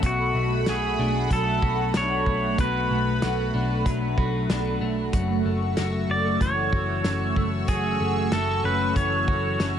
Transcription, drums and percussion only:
0.03 kick loud
0.03 closed hi-hat medium
0.66 snare loud
0.66 closed hi-hat medium
1.31 kick medium
1.31 closed hi-hat medium
1.62 kick medium
1.94 snare loud
1.94 closed hi-hat medium
2.26 kick medium
2.58 kick loud
2.58 closed hi-hat medium
3.22 snare medium
3.22 closed hi-hat medium
3.86 kick medium
3.86 closed hi-hat medium
4.18 kick medium
4.50 snare loud
4.50 closed hi-hat medium
5.13 kick loud
5.13 closed hi-hat medium
5.77 snare loud
5.77 closed hi-hat medium
6.41 kick medium
6.41 closed hi-hat soft
6.73 kick medium
7.04 snare loud
7.04 closed hi-hat medium
7.36 kick medium
7.68 kick loud
7.68 closed hi-hat medium
8.32 snare loud
8.32 closed hi-hat medium
8.96 kick medium
8.96 closed hi-hat medium
9.28 kick loud
9.60 snare loud
9.60 closed hi-hat medium

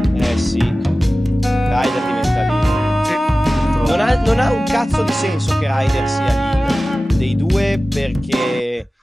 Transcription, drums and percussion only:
0.04 kick medium
0.19 snare medium
0.19 muted conga soft
0.19 high conga medium
0.45 muted conga soft
0.61 mid tom medium
0.61 high conga medium
0.85 floor tom medium
1.01 kick loud
1.01 closed hi-hat medium
1.01 muted conga soft
1.26 muted conga soft
1.43 closed hi-hat medium
1.66 high conga medium
1.82 snare loud
1.82 closed hi-hat medium
1.82 muted conga soft
2.06 muted conga soft
2.23 closed hi-hat medium
2.23 high conga medium
2.23 low conga medium
2.63 kick medium
2.63 closed hi-hat medium
2.63 muted conga soft
2.63 low conga medium
3.05 closed hi-hat medium
3.29 kick medium
3.44 snare loud
3.44 closed hi-hat medium
3.44 muted conga soft
3.44 high conga medium
3.85 closed hi-hat medium
3.85 high conga medium
3.85 low conga medium
4.09 kick medium
4.26 kick loud
4.26 closed hi-hat medium
4.67 closed hi-hat medium
4.91 high conga medium
5.07 snare loud
5.07 closed hi-hat medium
5.07 muted conga soft
5.47 closed hi-hat medium
5.47 high conga medium
5.47 low conga medium
5.87 kick medium
5.87 closed hi-hat medium
5.87 low conga medium
6.28 kick medium
6.28 closed hi-hat medium
6.53 kick medium
6.68 snare loud
6.68 closed hi-hat medium
6.68 high conga medium
6.93 muted conga soft
7.10 kick medium
7.10 closed hi-hat soft
7.10 high conga medium
7.10 low conga medium
7.50 kick loud
7.50 closed hi-hat medium
7.50 muted conga soft
7.74 muted conga soft
7.92 closed hi-hat medium
8.15 high conga medium
8.32 snare loud
8.32 closed hi-hat medium
8.32 muted conga soft

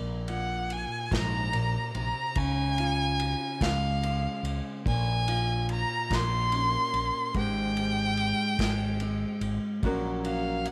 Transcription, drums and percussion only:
0.28 ride soft
0.70 ride soft
1.11 kick medium
1.11 snare medium
1.11 ride medium
1.53 ride soft
1.95 ride soft
2.35 kick medium
2.35 ride medium
2.78 ride medium
3.20 ride medium
3.61 kick medium
3.61 snare loud
3.61 ride medium
4.03 ride medium
4.45 ride medium
4.86 kick medium
4.86 ride medium
5.28 ride medium
5.69 ride medium
6.10 kick medium
6.10 snare medium
6.10 ride medium
6.52 ride soft
6.94 ride soft
7.34 kick medium
7.34 ride medium
7.77 ride soft
8.17 ride soft
8.59 kick medium
8.59 snare loud
8.59 ride medium
9.00 ride soft
9.41 ride soft
9.83 kick medium
9.83 ride medium
10.25 ride medium
10.65 ride soft

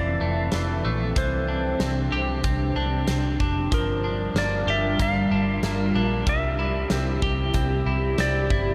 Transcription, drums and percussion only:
0.52 snare loud
0.52 closed hi-hat medium
1.16 kick loud
1.16 closed hi-hat medium
1.80 snare loud
1.80 closed hi-hat medium
2.44 kick medium
2.44 closed hi-hat medium
3.07 snare medium
3.07 closed hi-hat medium
3.40 kick medium
3.72 kick loud
3.72 closed hi-hat medium
4.36 snare loud
4.36 closed hi-hat medium
4.99 kick medium
4.99 closed hi-hat medium
5.63 snare medium
5.63 closed hi-hat medium
6.27 kick loud
6.27 closed hi-hat medium
6.90 snare loud
6.90 closed hi-hat medium
7.22 kick medium
7.54 kick medium
7.54 closed hi-hat medium
8.18 snare medium
8.18 closed hi-hat medium
8.50 kick medium

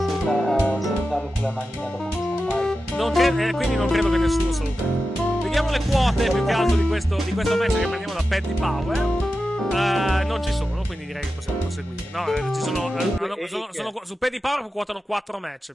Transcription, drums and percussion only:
0.08 snare soft
0.08 ride soft
0.21 kick soft
0.21 ride medium
0.59 kick soft
0.59 hi-hat pedal medium
0.59 ride medium
0.84 ride soft
0.96 kick soft
0.96 ride medium
1.36 kick soft
1.36 hi-hat pedal medium
1.36 ride medium
1.61 ride medium
1.74 kick soft
1.74 ride medium
2.12 kick soft
2.12 hi-hat pedal medium
2.12 ride medium
2.38 ride soft
2.50 kick soft
2.50 ride medium
2.88 kick soft
2.88 hi-hat pedal medium
2.88 ride medium
3.14 snare medium
3.25 kick soft
3.25 ride medium
3.64 kick soft
3.64 hi-hat pedal medium
3.64 ride medium
3.89 ride medium
4.02 kick soft
4.02 ride medium
4.27 kick medium
4.40 kick soft
4.40 hi-hat pedal medium
4.40 ride medium
4.66 ride medium
4.78 kick soft
4.78 ride medium
5.16 kick soft
5.16 hi-hat pedal medium
5.16 ride medium
5.41 ride medium
5.54 kick soft
5.54 ride medium
5.67 snare soft
5.80 snare soft
5.92 kick soft
5.92 hi-hat pedal medium
5.92 ride medium
6.18 snare medium
6.18 ride medium
6.30 kick soft
6.30 ride medium
6.68 kick soft
6.68 hi-hat pedal medium
6.68 ride medium
7.18 snare medium
7.31 mid tom medium
7.44 snare medium
7.44 hi-hat pedal medium
7.69 kick medium
7.69 crash medium
7.82 kick soft
8.07 snare soft
8.19 kick soft
8.19 hi-hat pedal medium
8.19 ride medium
8.44 ride soft
8.57 kick soft
8.57 ride medium
8.82 kick medium
8.95 kick soft
8.95 hi-hat pedal medium
8.95 ride medium
9.20 kick medium
9.20 ride soft
9.33 kick soft
9.33 ride medium
9.71 kick soft
9.71 hi-hat pedal soft
9.71 ride medium
9.96 ride soft
10.08 kick soft
10.08 ride medium
10.47 kick soft
10.47 hi-hat pedal medium
10.47 ride medium
10.85 kick soft
10.85 ride medium
11.23 kick soft
11.23 snare soft
11.23 hi-hat pedal medium
11.23 ride medium
11.48 kick medium
11.48 ride soft
11.61 kick soft
11.61 ride medium
11.98 kick soft
11.98 hi-hat pedal medium
11.98 ride medium
12.37 kick soft
12.37 ride medium
12.63 snare soft
12.75 kick soft
12.75 hi-hat pedal medium
12.75 ride medium
13.00 snare medium
13.00 ride medium
13.13 kick soft

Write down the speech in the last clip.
saluta- a salutarlo con la manina dopo questa faida. Non cre- eh, quindi non credo che nessuno saluterà. Vediamo le quote più che altro di questo, di questo match che prendiamo da Paddy Power. Eh, non ci sono, quindi direi che possiamo proseguire. No, eh, ci sono, eh, Comunque, hanno- sono- sono- su Paddy Power quotano 4 match